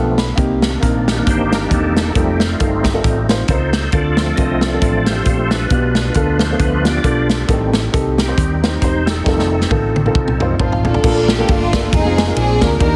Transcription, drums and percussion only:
0.18 snare loud
0.18 closed hi-hat medium
0.38 kick loud
0.38 closed hi-hat medium
0.62 snare loud
0.62 closed hi-hat medium
0.82 kick medium
0.82 closed hi-hat medium
1.08 snare medium
1.08 closed hi-hat medium
1.27 kick loud
1.27 closed hi-hat medium
1.52 snare loud
1.52 closed hi-hat medium
1.71 kick medium
1.71 closed hi-hat medium
1.97 snare loud
1.97 closed hi-hat medium
2.15 kick loud
2.15 closed hi-hat medium
2.40 snare loud
2.40 closed hi-hat medium
2.60 kick medium
2.60 closed hi-hat medium
2.84 kick medium
2.84 snare medium
2.84 closed hi-hat medium
3.04 kick loud
3.04 closed hi-hat medium
3.29 snare loud
3.29 closed hi-hat medium
3.48 kick medium
3.48 closed hi-hat medium
3.73 snare loud
3.73 closed hi-hat medium
3.92 kick loud
3.92 closed hi-hat medium
4.17 snare loud
4.17 closed hi-hat medium
4.37 kick medium
4.37 closed hi-hat medium
4.61 snare medium
4.61 closed hi-hat medium
4.82 kick loud
4.82 closed hi-hat medium
5.06 snare loud
5.06 closed hi-hat medium
5.25 kick medium
5.25 closed hi-hat medium
5.51 snare loud
5.51 closed hi-hat medium
5.70 kick loud
5.70 closed hi-hat medium
5.95 snare loud
5.95 closed hi-hat medium
6.14 kick medium
6.14 closed hi-hat medium
6.39 snare loud
6.39 closed hi-hat medium
6.60 kick loud
6.60 closed hi-hat medium
6.85 snare loud
6.85 closed hi-hat medium
7.04 kick medium
7.04 closed hi-hat medium
7.30 snare loud
7.30 closed hi-hat medium
7.49 kick loud
7.49 closed hi-hat medium
7.73 snare loud
7.73 closed hi-hat medium
7.94 kick medium
7.94 closed hi-hat medium
8.18 snare medium
8.18 closed hi-hat medium
8.38 kick loud
8.38 closed hi-hat medium
8.64 snare loud
8.64 closed hi-hat medium
8.82 kick medium
8.82 closed hi-hat medium
9.07 snare loud
9.07 closed hi-hat medium
9.26 kick loud
9.26 snare soft
9.39 snare soft
9.61 snare medium
9.70 kick medium
9.70 high tom medium
9.96 high tom medium
10.06 mid tom medium
10.15 kick loud
10.28 mid tom medium
10.40 mid tom medium
10.60 kick medium
10.60 mid tom medium
10.72 floor tom medium
10.85 floor tom loud
10.94 floor tom medium
11.04 kick loud
11.04 crash loud
11.28 snare loud
11.28 ride soft
11.48 kick loud
11.48 ride medium
11.73 kick loud
11.73 snare loud
11.73 ride medium
11.93 kick loud
11.93 ride medium
12.18 snare loud
12.18 ride medium
12.36 ride medium
12.61 kick medium
12.61 snare loud
12.61 ride medium
12.80 kick loud
12.80 ride medium

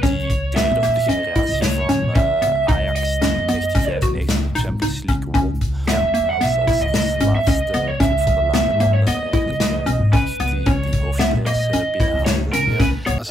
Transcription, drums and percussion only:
0.03 kick medium
0.03 closed hi-hat medium
0.30 kick medium
0.30 closed hi-hat medium
0.56 snare loud
0.56 closed hi-hat medium
0.83 snare soft
0.83 closed hi-hat medium
1.09 closed hi-hat medium
1.36 kick medium
1.36 closed hi-hat medium
1.62 snare medium
1.62 closed hi-hat medium
1.89 snare soft
1.89 closed hi-hat medium
2.15 kick loud
2.15 closed hi-hat medium
2.42 closed hi-hat medium
2.69 kick medium
2.69 closed hi-hat medium
2.96 closed hi-hat medium
3.22 snare medium
3.22 closed hi-hat medium
3.48 closed hi-hat medium
3.75 kick medium
3.75 snare soft
3.75 closed hi-hat medium
4.02 kick medium
4.02 closed hi-hat medium
4.29 snare medium
4.29 closed hi-hat medium
4.56 closed hi-hat medium
4.82 closed hi-hat medium
5.08 kick medium
5.08 closed hi-hat medium
5.35 kick medium
5.35 closed hi-hat medium
5.61 kick medium
5.61 closed hi-hat medium
5.88 snare medium
5.88 closed hi-hat medium
6.15 closed hi-hat medium
6.41 snare soft
6.41 closed hi-hat medium
6.67 kick medium
6.67 snare soft
6.67 closed hi-hat medium
6.94 snare loud
6.94 closed hi-hat medium
7.20 closed hi-hat medium
7.47 kick loud
7.47 closed hi-hat medium
7.74 closed hi-hat medium
8.00 kick medium
8.00 closed hi-hat medium
8.27 kick medium
8.27 closed hi-hat medium
8.54 snare loud
8.54 closed hi-hat medium
8.80 closed hi-hat medium
9.07 closed hi-hat medium
9.33 kick medium
9.33 closed hi-hat medium
9.60 snare loud
9.60 closed hi-hat medium
9.87 closed hi-hat medium
10.13 kick loud
10.13 closed hi-hat medium
10.40 closed hi-hat medium
10.66 kick medium
10.66 closed hi-hat medium
10.93 kick medium
10.93 closed hi-hat medium
11.19 snare medium
11.19 closed hi-hat medium
11.46 closed hi-hat medium
11.73 closed hi-hat medium
12.00 kick medium
12.00 closed hi-hat medium
12.26 snare loud
12.26 closed hi-hat medium
12.54 closed hi-hat medium
12.80 kick loud
12.80 snare soft
12.80 closed hi-hat medium
13.07 closed hi-hat medium

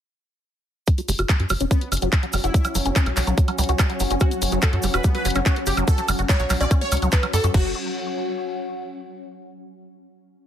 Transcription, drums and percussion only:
0.87 kick loud
0.87 closed hi-hat medium
0.87 cabasa soft
0.98 closed hi-hat medium
0.98 cabasa soft
1.08 open hi-hat loud
1.08 cabasa medium
1.18 closed hi-hat medium
1.18 cabasa soft
1.18 high woodblock soft
1.29 kick loud
1.29 clap loud
1.29 closed hi-hat medium
1.29 cabasa medium
1.40 closed hi-hat medium
1.49 open hi-hat medium
1.49 cabasa medium
1.49 high woodblock medium
1.60 closed hi-hat medium
1.60 cabasa soft
1.71 kick loud
1.71 closed hi-hat medium
1.71 cabasa soft
1.81 closed hi-hat medium
1.92 open hi-hat loud
1.92 cabasa medium
1.92 high woodblock soft
1.97 closed hi-hat medium
2.01 closed hi-hat medium
2.01 cabasa soft
2.12 kick loud
2.12 clap loud
2.12 closed hi-hat medium
2.12 cabasa medium
2.23 closed hi-hat medium
2.33 open hi-hat medium
2.33 cabasa medium
2.33 high woodblock soft
2.44 closed hi-hat medium
2.44 cabasa soft
2.54 kick loud
2.54 closed hi-hat medium
2.54 cabasa medium
2.65 closed hi-hat medium
2.65 cabasa soft
2.65 high woodblock medium
2.75 open hi-hat loud
2.75 cabasa medium
2.86 closed hi-hat medium
2.86 cabasa soft
2.96 kick loud
2.96 clap loud
2.96 closed hi-hat medium
2.96 cabasa medium
3.06 closed hi-hat medium
3.06 high woodblock soft
3.17 clap medium
3.17 open hi-hat medium
3.17 cabasa medium
3.27 closed hi-hat medium
3.27 cabasa soft
3.38 kick loud
3.38 closed hi-hat medium
3.38 cabasa medium
3.48 closed hi-hat medium
3.48 high woodblock soft
3.58 open hi-hat loud
3.58 cabasa medium
3.64 closed hi-hat medium
3.69 closed hi-hat medium
3.69 cabasa soft
3.79 kick loud
3.79 clap loud
3.79 closed hi-hat medium
3.79 cabasa medium
3.79 high woodblock medium
3.90 closed hi-hat medium
4.00 open hi-hat loud
4.00 cabasa medium
4.11 closed hi-hat medium
4.11 cabasa soft
4.20 kick loud
4.20 closed hi-hat medium
4.20 cabasa medium
4.20 high woodblock soft
4.31 closed hi-hat soft
4.31 cabasa soft
4.42 open hi-hat loud
4.42 cabasa loud
4.52 closed hi-hat medium
4.52 cabasa soft
4.62 kick loud
4.62 clap loud
4.62 closed hi-hat medium
4.62 cabasa medium
4.62 high woodblock soft
4.73 closed hi-hat soft
4.83 open hi-hat loud
4.83 cabasa medium
4.94 closed hi-hat soft
4.94 cabasa soft
4.94 high woodblock medium
5.04 kick loud
5.04 closed hi-hat medium
5.04 cabasa medium
5.15 closed hi-hat medium
5.25 open hi-hat loud
5.25 cabasa loud
5.30 closed hi-hat medium
5.35 closed hi-hat soft
5.35 cabasa soft
5.35 high woodblock soft
5.46 kick loud
5.46 clap loud
5.46 closed hi-hat medium
5.46 cabasa medium
5.56 closed hi-hat medium
5.66 open hi-hat loud
5.66 cabasa loud
5.77 closed hi-hat medium
5.77 cabasa soft
5.77 high woodblock soft
5.88 kick loud
5.88 closed hi-hat medium
5.88 cabasa medium
5.98 closed hi-hat soft
5.98 cabasa soft
6.08 open hi-hat loud
6.08 cabasa medium
6.08 high woodblock medium
6.19 closed hi-hat medium
6.19 cabasa soft
6.29 kick loud
6.29 clap loud
6.29 closed hi-hat medium
6.29 cabasa medium
6.40 closed hi-hat medium
6.40 cabasa soft
6.50 clap medium
6.50 open hi-hat loud
6.50 cabasa medium
6.50 high woodblock soft
6.61 closed hi-hat medium
6.61 cabasa soft
6.71 kick loud
6.71 closed hi-hat medium
6.71 cabasa medium
6.81 closed hi-hat soft
6.92 open hi-hat loud
6.92 cabasa medium
6.92 high woodblock soft
6.97 closed hi-hat medium
7.02 closed hi-hat soft
7.02 cabasa soft
7.12 kick loud
7.12 clap loud
7.12 closed hi-hat medium
7.12 cabasa medium
7.23 closed hi-hat medium
7.23 high woodblock medium
7.33 open hi-hat loud
7.33 cabasa medium
7.43 closed hi-hat medium
7.43 cabasa soft
7.54 kick loud
7.54 crash medium

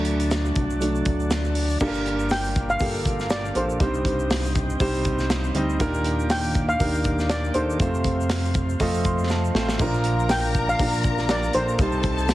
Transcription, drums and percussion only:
0.05 closed hi-hat medium
0.05 shaker soft
0.20 closed hi-hat soft
0.20 shaker medium
0.31 snare loud
0.31 closed hi-hat medium
0.31 shaker medium
0.45 shaker soft
0.56 kick loud
0.56 closed hi-hat medium
0.70 shaker soft
0.81 closed hi-hat medium
0.81 shaker medium
0.95 shaker medium
1.05 kick medium
1.05 closed hi-hat medium
1.20 shaker soft
1.30 snare loud
1.30 closed hi-hat loud
1.30 shaker medium
1.44 shaker soft
1.55 open hi-hat medium
1.55 shaker soft
1.70 shaker medium
1.80 kick loud
1.80 crash medium
1.80 shaker medium
1.94 shaker medium
2.06 hi-hat pedal medium
2.06 open hi-hat medium
2.19 shaker medium
2.29 snare loud
2.29 hi-hat pedal medium
2.29 open hi-hat loud
2.29 shaker medium
2.45 shaker soft
2.55 kick loud
2.55 hi-hat pedal medium
2.55 open hi-hat medium
2.55 shaker medium
2.70 shaker soft
2.79 kick loud
2.79 hi-hat pedal medium
2.79 open hi-hat medium
2.79 shaker medium
2.94 shaker medium
3.05 kick medium
3.05 hi-hat pedal medium
3.05 open hi-hat medium
3.05 shaker medium
3.19 snare soft
3.19 shaker soft
3.30 snare loud
3.30 hi-hat pedal medium
3.30 open hi-hat loud
3.30 shaker medium
3.45 shaker medium
3.55 hi-hat pedal medium
3.55 open hi-hat medium
3.70 shaker medium
3.80 kick loud
3.80 hi-hat pedal medium
3.80 open hi-hat medium
3.80 shaker medium
3.94 shaker medium
4.05 kick medium
4.05 hi-hat pedal medium
4.05 open hi-hat medium
4.19 shaker medium
4.30 snare loud
4.30 hi-hat pedal medium
4.30 open hi-hat loud
4.30 shaker medium
4.45 shaker soft
4.55 kick loud
4.55 hi-hat pedal medium
4.55 open hi-hat medium
4.55 shaker medium
4.70 shaker soft
4.80 kick loud
4.80 hi-hat pedal medium
4.80 open hi-hat medium
4.80 shaker medium
4.95 shaker medium
5.05 kick loud
5.05 hi-hat pedal medium
5.05 open hi-hat medium
5.05 shaker medium
5.19 snare soft
5.19 shaker soft
5.30 snare loud
5.30 hi-hat pedal medium
5.30 open hi-hat loud
5.30 shaker medium
5.44 shaker medium
5.55 hi-hat pedal medium
5.55 open hi-hat medium
5.70 shaker medium
5.80 kick loud
5.80 hi-hat pedal medium
5.80 open hi-hat medium
5.80 shaker medium
5.94 shaker medium
6.04 hi-hat pedal medium
6.04 open hi-hat medium
6.20 shaker medium
6.30 snare loud
6.30 hi-hat pedal medium
6.30 open hi-hat loud
6.30 shaker medium
6.44 shaker medium
6.54 kick loud
6.54 hi-hat pedal medium
6.54 open hi-hat medium
6.54 shaker medium
6.69 shaker soft
6.80 kick loud
6.80 hi-hat pedal medium
6.80 open hi-hat medium
6.80 shaker medium
6.95 shaker medium
7.04 kick medium
7.04 hi-hat pedal medium
7.04 open hi-hat medium
7.04 shaker medium
7.19 snare soft
7.19 shaker soft
7.29 snare loud
7.29 hi-hat pedal medium
7.29 open hi-hat loud
7.29 shaker medium
7.44 shaker medium
7.54 hi-hat pedal medium
7.54 open hi-hat medium
7.70 shaker medium
7.80 kick loud
7.80 hi-hat pedal medium
7.80 open hi-hat medium
7.80 shaker medium
7.94 shaker medium
8.04 kick medium
8.04 hi-hat pedal medium
8.04 open hi-hat medium
8.21 shaker medium
8.29 snare loud
8.29 hi-hat pedal medium
8.29 open hi-hat loud
8.29 shaker medium
8.45 shaker medium
8.54 kick loud
8.54 hi-hat pedal medium
8.54 open hi-hat medium
8.54 shaker medium
8.69 shaker soft
8.80 kick loud
8.80 hi-hat pedal medium
8.80 open hi-hat loud
8.80 shaker medium
8.94 shaker medium
9.05 kick medium
9.05 hi-hat pedal medium
9.05 open hi-hat medium
9.05 shaker medium
9.18 shaker soft
9.29 snare medium
9.29 shaker medium
9.45 shaker medium
9.55 snare medium
9.69 snare medium
9.69 shaker medium
9.79 kick loud
9.79 splash medium
9.79 shaker medium
9.94 shaker medium
10.04 hi-hat pedal medium
10.04 open hi-hat medium
10.20 shaker medium
10.29 snare loud
10.29 hi-hat pedal medium
10.29 open hi-hat loud
10.29 shaker medium
10.44 shaker medium
10.55 kick loud
10.55 hi-hat pedal medium
10.55 open hi-hat medium
10.55 shaker medium
10.69 shaker medium
10.79 kick loud
10.79 hi-hat pedal medium
10.79 open hi-hat medium
10.79 shaker medium
10.93 shaker medium
11.03 kick medium
11.03 hi-hat pedal medium
11.03 open hi-hat medium
11.03 shaker medium
11.18 snare soft
11.18 shaker soft
11.29 snare loud
11.29 hi-hat pedal medium
11.29 open hi-hat medium
11.29 shaker medium
11.43 shaker soft
11.53 hi-hat pedal medium
11.53 open hi-hat medium
11.68 shaker medium
11.79 kick loud
11.79 hi-hat pedal medium
11.79 open hi-hat medium
11.79 shaker medium
11.92 shaker medium
12.03 kick medium
12.03 hi-hat pedal medium
12.03 open hi-hat medium
12.18 shaker medium
12.28 snare loud
12.28 hi-hat pedal medium
12.28 open hi-hat loud
12.28 shaker medium

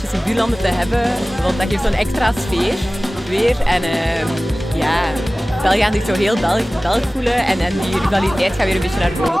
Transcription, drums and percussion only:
0.05 shaker soft
0.14 snare soft
0.14 ride medium
0.27 ride soft
0.27 shaker medium
0.37 snare loud
0.37 open hi-hat medium
0.37 shaker medium
0.48 kick loud
0.48 shaker soft
0.60 ride medium
0.71 snare medium
0.71 shaker medium
0.82 ride medium
0.82 shaker medium
0.93 kick medium
0.93 shaker soft
1.04 snare medium
1.04 open hi-hat medium
1.10 snare medium
1.10 open hi-hat medium
1.16 snare medium
1.16 open hi-hat medium
1.16 shaker medium
1.21 snare medium
1.21 open hi-hat medium
1.26 ride medium
1.26 shaker medium
1.38 kick medium
1.38 shaker soft
1.48 snare loud
1.48 ride medium
1.60 ride soft
1.60 shaker medium
1.71 kick loud
1.71 ride medium
1.71 shaker medium
1.82 snare medium
1.82 shaker soft
1.93 kick loud
1.93 ride medium
2.05 shaker medium
2.14 snare loud
2.14 ride medium
2.14 shaker medium
2.26 kick loud
2.26 shaker soft
2.37 snare loud
2.37 open hi-hat medium
2.48 kick medium
2.48 shaker medium
2.59 snare loud
2.59 open hi-hat medium
2.59 shaker medium
2.71 snare loud
2.71 open hi-hat medium
2.71 shaker soft
2.81 kick medium
2.94 ride medium
2.94 shaker medium
3.03 snare loud
3.03 ride medium
3.03 shaker medium
3.16 snare medium
3.16 shaker soft
3.26 ride medium
3.38 snare medium
3.38 shaker medium
3.48 kick loud
3.48 ride medium
3.48 shaker soft
3.61 shaker soft
3.71 snare soft
3.71 ride medium
3.83 ride soft
3.83 shaker medium
3.93 snare loud
3.93 open hi-hat medium
3.93 shaker soft
4.05 kick loud
4.05 shaker soft
4.16 ride medium
4.27 snare medium
4.27 shaker medium
4.37 ride medium
4.37 shaker soft
4.49 kick loud
4.49 shaker soft
4.60 ride medium
4.71 kick medium
4.71 shaker medium
4.82 snare loud
4.82 ride medium
4.82 shaker soft
4.93 ride soft
4.93 shaker soft
5.04 ride medium
5.16 snare soft
5.16 shaker medium
5.26 kick loud
5.26 ride medium
5.26 shaker medium
5.37 snare medium
5.37 shaker soft
5.48 kick medium
5.48 ride medium
5.60 shaker medium
5.71 snare loud
5.71 ride medium
5.71 shaker soft
5.82 kick medium
5.82 shaker soft
5.93 kick loud
5.93 ride medium
6.05 snare soft
6.05 shaker medium
6.15 ride medium
6.15 shaker soft
6.27 shaker soft
6.37 snare medium
6.37 ride medium
6.49 shaker medium
6.59 snare loud
6.59 ride medium
6.59 shaker medium
6.71 snare medium
6.71 shaker soft
6.82 ride medium
6.93 snare medium
6.93 shaker medium
7.04 kick loud
7.04 ride medium
7.04 shaker medium
7.16 shaker soft
7.26 snare soft
7.26 ride medium
7.38 ride soft
7.38 shaker medium
7.48 snare loud
7.48 open hi-hat medium
7.48 shaker medium
7.60 kick loud
7.60 shaker soft
7.70 ride medium
7.82 snare medium
7.82 shaker medium
7.92 ride loud
7.92 shaker medium
8.04 kick medium
8.04 shaker soft
8.15 ride medium
8.26 kick loud
8.26 shaker medium
8.37 snare loud
8.37 ride medium
8.37 shaker medium
8.49 ride soft
8.49 shaker soft
8.60 ride medium
8.71 snare soft
8.71 shaker medium
8.82 kick loud
8.82 ride medium
8.82 shaker medium
8.93 snare medium
8.93 shaker soft
9.03 kick loud
9.03 ride medium
9.15 shaker medium

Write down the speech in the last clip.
tussen buurlanden te hebben, want dat geeft zo'n extra sfeer weer. En uh, ja, België gaan zich zo heel Belg, Belg voelen en, en die rivaliteit gaat weer een beetje naar boven